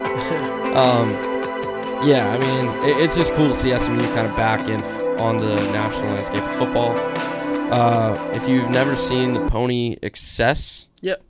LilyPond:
<<
  \new Staff \with { instrumentName = "Clean electric guitar" } { \time 4/4 \key a \minor \tempo 4 = 76 <c' g' a'>8 r16 <c' g' c''>16 r2. | <d' e' b'>8 r16 <d' e' b'>16 r2. | <d' e' b'>8 r16 <d' e' a'>16 r2. | }
  \new Staff \with { instrumentName = "Analog polysynth" } { \time 4/4 \key a \minor <a c' g' b''>2.~ <a c' g' b''>8 <a c' g' b'>8 | <e c' d' b'>2.~ <e c' d' b'>8 <e c' d' b'>8 | <e c' d' b'>2.~ <e c' d' b'>8 r8 | }
  \new Staff \with { instrumentName = "Fretless electric bass" } { \clef bass \time 4/4 \key a \minor a,,8 a,,16 a,,8 a,,16 r8 a,,16 r8 g,,16 a,,8 e,16 r16 | c,8 c,16 c,8 c,16 r8 a,16 r8 e,8. c16 r16 | c,8 c,16 c,8 c,16 r8 c,16 r8 g,,16 g,16 r16 c16 e,16 | }
  \new DrumStaff \with { instrumentName = "Drums" } \drummode { \time 4/4 <hh bd tamb>16 <hh tamb>16 hh16 <hh tamb>16 <hh sn tamb>16 <hh tamb>16 hh16 <hh bd tamb>16 <hh bd tamb>16 <hh sn tamb>16 hh16 <hh tamb>16 <hh sn tamb>16 <hh tamb>16 hh16 <hh tamb>16 | <hh bd tamb>16 <hh tamb>16 hh16 <hh tamb>16 <hh sn tamb>16 <hh tamb>16 hh16 <hh bd tamb>16 <hh bd tamb>16 <hh tamb>16 <hh bd>16 <hh tamb>16 <hh sn tamb>16 <hh tamb>16 hh16 <hh tamb>16 | <hh bd tamb>16 <hh tamb>16 hh16 <hh tamb>16 <hh sn tamb>16 <hh tamb>16 hh16 <hh bd tamb>16 <hh bd tamb>16 <hh sn tamb>16 hh16 <hh tamb>16 <hh sn tamb>16 <hh tamb>16 hh16 <hh tamb>16 | }
>>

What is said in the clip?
Um, yeah, I mean, it, it's just cool to see SMU kind of back in f- on the national landscape of football. Uh, if you've never seen the Pony Excess, Yep.